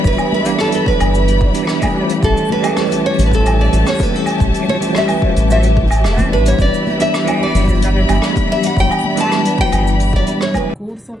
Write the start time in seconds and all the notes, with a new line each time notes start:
Already playing: E3 G3 B3 D4 G4 D5 E5 B5
0.04 G1 B4, kick, cabasa
0.18 cabasa, low woodblock
0.32 B4, high conga
0.44 E3 G3 B3 D4 G4, closed hi-hat, cabasa
0.59 A4, cross-stick, cabasa
0.70 E3 G3 B3 D4, closed hi-hat, cabasa
0.75 A4 B4
0.86 B4, kick
1.00 G1, closed hi-hat, cabasa, low woodblock
1.15 cabasa
1.28 closed hi-hat, cabasa
1.41 kick, high bongo
1.53 E3 G3 B3 D4 G4, closed hi-hat, cabasa
1.67 cross-stick, cabasa
1.82 kick, closed hi-hat, high conga, cabasa, low woodblock
1.92 E3 G3 A3 C#4
1.97 G4
2.09 closed hi-hat, cabasa
2.23 A1 A4 C#5 E5 A5, kick, cabasa
2.37 cabasa
2.50 B4, high conga
2.62 E3 G3 A3 C#4 G4, closed hi-hat, cabasa, low woodblock
2.77 cross-stick, cabasa
2.88 E3 G3 A3 C#4, closed hi-hat, high bongo, cabasa
2.93 G4
3.06 C#5
3.18 A1, closed hi-hat, low conga, cabasa
3.26 B4
3.32 A4, kick, cabasa
3.46 closed hi-hat, cabasa, low woodblock
3.61 D5
3.71 A1 E3 G3 A3 C#4 G4, closed hi-hat, cabasa
3.87 C#5, cross-stick, cabasa
4.00 B4, kick, closed hi-hat, high bongo, high conga, cabasa
4.10 E3 G3 A3 C#4
4.15 G4 A4
4.26 closed hi-hat, cabasa, low woodblock
4.40 A1, kick, cabasa
4.54 closed hi-hat, cabasa
4.69 C#5, high conga
4.80 E3 G3 A3 C#4 G4, closed hi-hat, cabasa
4.95 E5, cross-stick, cabasa
5.05 E3 G3 A3 C#4, closed hi-hat, low woodblock
5.10 B4, cabasa
5.22 kick
5.36 A1, closed hi-hat, cabasa
5.50 E5, cabasa
5.63 closed hi-hat, cabasa
5.77 kick, high bongo
5.91 closed hi-hat, cabasa, low woodblock
6.04 E1, cross-stick, cabasa
6.16 E3 G3 A3 C#4 G4, kick, closed hi-hat, high conga, cabasa
6.28 A1 E3 G3 B3 D4
6.33 E4 B4
6.46 C#5, closed hi-hat, cabasa
6.59 G1 D5 B5, kick, cabasa
6.74 cabasa
6.87 high conga
6.98 E3 G3 B3 D4 G4 E5, closed hi-hat, cabasa
7.14 cross-stick, cabasa
7.24 E3 G3 B3 D4, closed hi-hat, high bongo
7.28 G4, cabasa, low woodblock
7.43 D5
7.54 G1, closed hi-hat, low conga, cabasa
7.68 kick, cabasa
7.82 closed hi-hat, cabasa
8.08 G1 E3 G3 B3 D4 G4, closed hi-hat, cabasa, low woodblock
8.22 cross-stick, cabasa
8.36 kick, closed hi-hat, high bongo, high conga, cabasa
8.46 E3 G3 B3 D4
8.51 G4 E5
8.63 F#5, closed hi-hat, cabasa
8.77 G1 G5, kick, cabasa
8.91 cabasa, low woodblock
9.04 high conga
9.16 E3 G3 B3 D4 G4, closed hi-hat, cabasa
9.20 A5
9.32 cross-stick, cabasa
9.42 E3 G3 B3 D4, closed hi-hat, cabasa
9.47 B4
9.58 G5, kick
9.72 G1, closed hi-hat, cabasa, low woodblock
9.87 cabasa
10.00 closed hi-hat, cabasa
10.13 D5, kick, high bongo
10.26 E3 G3 B3 D4 G4, closed hi-hat, cabasa
10.41 C#5, cross-stick, cabasa
10.54 B4, kick, closed hi-hat, high conga, cabasa, low woodblock
10.65 E3 G3 A3 C#4
10.70 G4